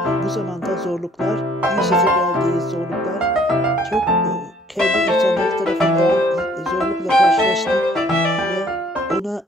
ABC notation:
X:1
M:4/4
L:1/16
Q:1/4=209
K:C
V:1 name="Violin"
z16 | z16 | z16 | z16 |
z2 e4 c4 A2 A2 B2 | d2 c4 z8 z2 | z2 g4 e4 c2 c2 d2 | e2 d4 z8 z2 |]
V:2 name="Grand piano"
[cac']2 z12 z2 | z6 [cegc']2 [Bb]2 [Acfa]2 [cfac']4- | [cfac']2 z8 z2 f2 _e2 | e2 f2 g2 _a2 [a=a]6- [_a=a] z |
z2 [Ccc']2 [Eee']2 [A,Aa]4 [G,Gg]4 [Eee']2 | [E,Ee]4 [G,Gg]4 [Fff']4 [Ccc']2 [Eee']2- | [Eee']2 [Ccc']2 [Eee']2 [A,Aa]4 [G,Gg]4 [Eee']2 | [E,Ee]4 [G,Gg]4 [Fff']4 [Ccc']2 [Eee']2 |]
V:3 name="Grand piano" clef=bass
[C,G,E]6 z2 [A,,G,C]2 z6 | [C,G,E]6 z2 [F,A,C]2 z6 | [C,G,E]8 [A,,G,C]6 z2 | [C,G,E]2 z6 [F,A,C]2 z6 |
z16 | z16 | z16 | z16 |]